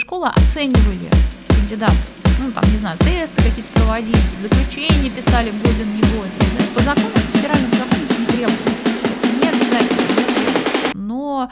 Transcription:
0.37 kick loud
0.37 snare soft
0.37 closed hi-hat medium
0.56 closed hi-hat medium
0.66 closed hi-hat medium
0.71 closed hi-hat medium
0.75 kick loud
0.75 snare soft
0.75 closed hi-hat medium
0.94 closed hi-hat medium
1.12 kick loud
1.12 snare soft
1.12 closed hi-hat medium
1.31 closed hi-hat medium
1.42 closed hi-hat medium
1.46 kick medium
1.46 closed hi-hat medium
1.50 snare soft
1.50 closed hi-hat medium
1.69 closed hi-hat medium
1.88 kick medium
1.88 snare soft
1.88 closed hi-hat medium
2.06 closed hi-hat medium
2.17 closed hi-hat soft
2.21 closed hi-hat medium
2.25 kick loud
2.25 snare medium
2.25 closed hi-hat medium
2.44 closed hi-hat medium
2.63 kick loud
2.63 snare medium
2.63 closed hi-hat medium
2.82 closed hi-hat medium
2.92 closed hi-hat soft
2.96 closed hi-hat medium
3.01 kick medium
3.01 snare medium
3.01 closed hi-hat medium
3.20 closed hi-hat medium
3.38 kick medium
3.38 snare medium
3.38 closed hi-hat medium
3.57 closed hi-hat medium
3.68 closed hi-hat soft
3.72 closed hi-hat medium
3.76 kick loud
3.76 snare medium
3.76 closed hi-hat medium
3.95 closed hi-hat medium
4.14 kick loud
4.14 snare medium
4.14 closed hi-hat medium
4.33 closed hi-hat medium
4.43 closed hi-hat soft
4.48 closed hi-hat medium
4.52 kick medium
4.52 snare medium
4.52 closed hi-hat medium
4.71 closed hi-hat medium
4.89 kick loud
4.89 snare medium
4.89 closed hi-hat medium
5.08 closed hi-hat medium
5.19 closed hi-hat soft
5.23 closed hi-hat medium
5.27 kick loud
5.27 snare medium
5.27 closed hi-hat medium
5.46 closed hi-hat medium
5.65 kick loud
5.65 snare medium
5.65 closed hi-hat medium
5.84 closed hi-hat medium
5.94 closed hi-hat soft
5.99 closed hi-hat medium
6.03 kick medium
6.03 snare medium
6.03 closed hi-hat medium
6.22 closed hi-hat medium
6.40 kick loud
6.40 snare medium
6.40 closed hi-hat medium
6.59 snare medium
6.59 closed hi-hat medium
6.70 closed hi-hat soft
6.74 closed hi-hat medium
6.78 kick loud
6.78 snare medium
6.78 closed hi-hat medium
6.97 snare medium
6.97 open hi-hat medium
7.16 kick loud
7.16 snare medium
7.16 closed hi-hat medium
7.35 snare medium
7.35 closed hi-hat medium
7.45 closed hi-hat soft
7.50 closed hi-hat medium
7.54 kick medium
7.54 snare medium
7.54 closed hi-hat medium
7.73 snare medium
7.73 closed hi-hat medium
7.91 kick loud
7.91 snare medium
7.91 closed hi-hat medium
8.10 snare medium
8.10 closed hi-hat medium
8.21 closed hi-hat medium
8.25 closed hi-hat medium
8.29 kick loud
8.29 snare medium
8.29 closed hi-hat medium
8.48 snare medium
8.48 open hi-hat loud
8.67 kick loud
8.67 snare medium
8.67 closed hi-hat medium
8.86 snare medium
8.86 closed hi-hat medium
8.96 closed hi-hat soft
9.00 closed hi-hat medium
9.05 kick medium
9.05 snare medium
9.05 closed hi-hat medium
9.24 snare medium
9.24 closed hi-hat medium
9.42 kick loud
9.42 snare medium
9.42 closed hi-hat medium
9.53 snare medium
9.61 snare medium
9.61 closed hi-hat medium
9.72 snare medium
9.72 closed hi-hat medium
9.76 closed hi-hat medium
9.80 kick loud
9.80 snare medium
9.80 closed hi-hat medium
9.91 snare medium
9.99 snare medium
9.99 open hi-hat loud
10.09 snare medium
10.18 kick loud
10.18 snare medium
10.18 closed hi-hat medium
10.28 snare medium
10.37 snare medium
10.37 closed hi-hat medium
10.47 snare medium
10.47 closed hi-hat soft
10.51 closed hi-hat medium
10.56 kick loud
10.56 snare medium
10.56 closed hi-hat medium
10.66 snare medium
10.74 snare loud
10.74 closed hi-hat medium
10.85 snare medium

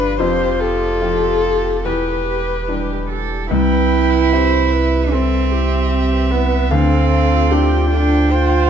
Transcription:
0.00 0.21 G1 medium
0.00 0.23 G2 medium
0.00 0.16 F3 soft
0.00 0.16 D4 soft
0.00 0.20 D4 medium
0.00 0.20 F4 medium
0.00 0.16 G4 soft
0.00 0.18 B4 medium
0.00 0.12 F5 medium
0.19 1.86 F1 medium
0.19 0.99 F2 medium
0.19 0.32 F4 medium
0.19 1.87 F4 medium
0.19 0.60 G4 medium
0.19 0.61 C5 medium
0.40 0.53 G5 medium
0.60 1.01 G4 medium
0.60 1.87 A4 medium
0.60 0.72 G5 medium
0.80 0.93 C5 medium
1.01 1.81 F3 soft
1.01 1.14 F4 medium
1.01 1.82 F4 soft
1.01 1.82 G4 soft
1.01 1.43 G4 medium
1.21 1.34 C5 medium
1.42 1.85 G4 soft
1.42 1.55 F5 soft
1.63 1.76 G5 soft
1.84 3.51 E1 medium
1.84 2.66 E2 medium
1.84 1.97 E4 medium
1.84 2.61 G4 medium
1.84 2.27 G4 soft
1.84 3.10 B4 medium
2.27 2.39 G4 soft
2.27 2.69 G4 soft
2.67 3.47 G3 soft
2.67 3.48 D4 soft
2.67 2.80 E4 medium
2.67 3.06 G4 soft
2.67 3.48 G4 soft
2.67 3.10 G4 soft
2.88 3.01 D5 soft
3.09 3.22 G4 soft
3.09 3.51 G4 soft
3.09 3.50 A4 medium
3.30 3.43 D5 soft
3.51 4.29 C2 medium
3.51 6.73 C2 medium
3.51 3.64 C4 medium
3.51 5.14 E4 loud
3.51 4.34 B4 medium
3.51 4.34 G5 medium
3.72 3.84 B4 medium
3.93 4.05 B4 medium
4.13 4.24 E4 medium
4.32 4.44 C4 medium
4.32 6.68 E4 soft
4.32 6.68 G4 soft
4.32 6.67 B4 soft
4.32 4.74 C5 medium
4.32 5.12 E5 medium
4.52 4.64 E4 medium
4.72 4.84 G4 medium
4.72 5.13 B4 medium
4.92 5.04 B4 medium
5.11 6.33 C4 medium
5.11 5.24 C4 medium
5.11 5.54 A4 medium
5.11 6.72 E5 medium
5.52 5.64 E4 medium
5.52 5.91 G4 medium
5.91 6.03 C4 medium
5.91 6.32 G4 medium
6.12 6.24 B4 soft
6.31 6.75 B3 medium
6.31 6.44 E4 medium
6.31 6.73 B4 medium
6.52 6.64 B4 medium
6.70 7.49 D2 medium
6.70 8.69 D2 medium
6.70 7.90 C4 medium
6.70 6.84 D4 medium
6.70 7.52 A4 medium
6.70 7.10 F5 medium
6.91 7.03 C5 medium
7.11 7.24 C5 medium
7.11 7.53 F5 medium
7.32 7.43 F4 medium
7.51 8.69 A3 soft
7.51 7.63 D4 medium
7.51 8.69 D4 soft
7.51 8.69 F4 soft
7.51 7.90 G4 medium
7.51 8.69 G5 medium
7.71 7.83 F4 medium
7.90 8.33 D4 medium
7.90 8.31 F4 medium
7.90 8.02 A4 medium
8.11 8.22 C5 medium
8.30 8.42 D4 medium
8.30 8.69 F4 loud
8.30 8.69 C5 medium

